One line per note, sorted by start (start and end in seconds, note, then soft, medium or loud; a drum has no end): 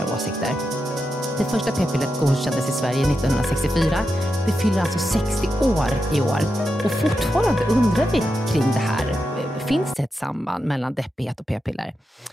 0.00 0.70 E3 medium
0.00 0.19 A3 medium
0.00 0.70 A3 medium
0.00 5.07 B3 medium
0.00 0.14 D4 medium
0.00 0.70 D4 medium
0.00 0.20 G4 medium
0.00 0.70 G4 medium
0.00 0.20 B4 medium
0.00 0.48 C#5 loud
0.00 0.72 C#5 medium
0.00 0.21 D5 loud
0.00 0.73 E5 medium
0.07 shaker medium
0.19 0.71 A3 medium
0.19 0.71 G4 medium
0.19 0.72 B4 medium
0.19 0.72 D5 medium
0.19 shaker medium
0.34 shaker medium
0.45 0.92 B4 medium
0.45 shaker medium
0.59 shaker medium
0.71 1.23 C#3 medium
0.71 3.02 D#3 medium
0.71 7.14 G#3 medium
0.71 1.23 B3 medium
0.71 3.02 C#4 medium
0.71 7.14 F#4 medium
0.71 1.23 F#4 medium
0.71 1.24 D#5 medium
0.71 shaker medium
0.85 shaker soft
0.90 0.97 C#5 medium
0.97 1.71 B4 medium
0.97 shaker medium
1.12 shaker soft
1.23 shaker medium
1.37 1.68 C#3 medium
1.37 1.68 B3 medium
1.37 1.68 F#4 medium
1.37 1.68 F#5 medium
1.37 shaker medium
1.49 shaker medium
1.63 shaker medium
1.74 2.17 C#3 medium
1.74 2.17 B3 medium
1.74 2.18 F#4 medium
1.74 2.18 D#5 medium
1.74 shaker medium
1.89 shaker medium
2.01 shaker medium
2.14 shaker soft
2.26 2.69 C#3 medium
2.26 2.69 B3 medium
2.26 2.69 F#4 medium
2.26 2.70 D#5 medium
2.26 shaker medium
2.41 shaker medium
2.52 3.00 C#5 loud
2.52 shaker medium
2.66 shaker medium
2.78 2.99 C#3 medium
2.78 2.99 B3 medium
2.78 3.00 F#4 medium
2.78 3.00 D#5 medium
2.78 shaker medium
2.93 shaker soft
3.03 4.03 F#1 loud
3.03 5.09 E3 medium
3.03 3.35 F#3 medium
3.03 7.14 C#4 medium
3.03 3.36 E4 medium
3.03 3.36 G#4 medium
3.03 3.09 B4 loud
3.03 3.36 B4 loud
3.03 shaker medium
3.18 shaker soft
3.29 3.83 B4 loud
3.29 shaker medium
3.44 3.74 F#3 medium
3.44 3.75 E4 medium
3.44 3.75 G#4 medium
3.44 3.75 C#5 medium
3.44 cross-stick medium
3.44 shaker medium
3.56 shaker medium
3.70 shaker medium
3.81 4.24 F#3 medium
3.81 4.24 E4 medium
3.81 4.25 B4 medium
3.81 4.55 C#5 loud
3.81 cross-stick medium
3.81 shaker medium
3.96 shaker medium
4.07 5.07 F#2 loud
4.07 shaker medium
4.21 shaker medium
4.33 4.96 F#3 medium
4.33 4.96 E4 medium
4.33 4.97 G#4 medium
4.33 4.97 B4 medium
4.33 shaker medium
4.48 shaker medium
4.59 5.12 B4 medium
4.59 shaker medium
4.73 shaker soft
4.85 cross-stick loud
4.85 shaker medium
4.99 shaker soft
5.10 6.10 G#1 loud
5.10 7.16 D#3 medium
5.10 5.42 G#3 medium
5.10 7.16 A#3 medium
5.10 5.43 F#4 medium
5.10 5.84 G#4 medium
5.10 5.43 A#4 medium
5.10 5.43 C#5 loud
5.10 shaker medium
5.25 shaker soft
5.37 shaker medium
5.50 5.81 G#3 medium
5.50 5.82 F#4 medium
5.50 5.82 A#4 medium
5.50 5.82 C5 medium
5.50 shaker medium
5.63 shaker medium
5.76 shaker medium
5.88 6.31 G#3 medium
5.88 6.31 F#4 medium
5.88 6.31 A#4 medium
5.88 6.32 C#5 medium
5.88 cross-stick medium
5.88 shaker medium
6.02 shaker medium
6.14 7.14 G#2 loud
6.14 shaker medium
6.28 shaker medium
6.40 6.82 G#3 medium
6.40 6.83 F#4 medium
6.40 6.83 A#4 medium
6.40 6.83 C5 medium
6.40 shaker medium
6.55 shaker medium
6.60 6.66 D#5 medium
6.66 7.20 C#5 loud
6.66 shaker medium
6.80 cross-stick medium
6.80 shaker soft
6.91 7.13 G#3 medium
6.91 7.13 F#4 medium
6.91 7.13 A#4 medium
6.91 7.14 D#5 medium
6.91 cross-stick loud
6.91 shaker medium
7.06 cross-stick loud
7.06 shaker soft
7.17 8.17 A1 loud
7.17 8.97 E3 medium
7.17 7.49 A3 loud
7.17 8.97 A3 medium
7.17 9.94 B3 medium
7.17 8.97 D4 medium
7.17 8.97 G4 medium
7.17 7.49 G4 medium
7.17 7.42 B4 loud
7.17 7.50 B4 medium
7.17 7.50 D5 loud
7.17 shaker medium
7.32 shaker soft
7.43 7.94 B4 loud
7.43 shaker medium
7.57 7.88 A3 medium
7.57 7.88 G4 medium
7.57 7.89 B4 medium
7.57 7.89 D5 medium
7.57 cross-stick medium
7.57 shaker soft
7.70 shaker medium
7.83 shaker medium
7.95 8.38 A3 medium
7.95 8.38 G4 medium
7.95 8.01 B4 medium
7.95 8.38 B4 medium
7.95 8.38 E5 medium
7.95 cross-stick medium
7.95 shaker medium
8.09 shaker medium
8.21 8.95 A2 loud
8.21 8.62 A4 medium
8.21 shaker medium
8.34 shaker medium
8.47 8.99 A3 medium
8.47 8.99 G4 medium
8.47 8.99 B4 medium
8.47 9.00 C#5 medium
8.47 shaker medium
8.61 9.00 G4 loud
8.61 shaker medium
8.72 shaker medium
8.87 shaker medium
8.98 9.22 C#2 loud
8.98 9.50 C#3 medium
8.98 9.94 D#3 medium
8.98 9.94 G#3 medium
8.98 9.51 B3 medium
8.98 9.94 C#4 medium
8.98 9.03 F#4 medium
8.98 9.94 F#4 medium
8.98 9.51 F#4 medium
8.98 9.51 D#5 medium
8.98 cross-stick medium
8.98 shaker medium
9.12 9.86 F#4 medium
9.12 shaker soft
9.64 9.94 C#3 medium
9.64 9.94 B3 medium
9.64 9.94 F#4 medium
9.64 9.94 B4 medium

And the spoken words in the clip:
är åsikter. Det första p-pillret godkändes i Sverige 1964. Det fyller alltså 60 år i år och fortfarande undrar vi kring det här. Finns det ett samband mellan deppighet och p-piller?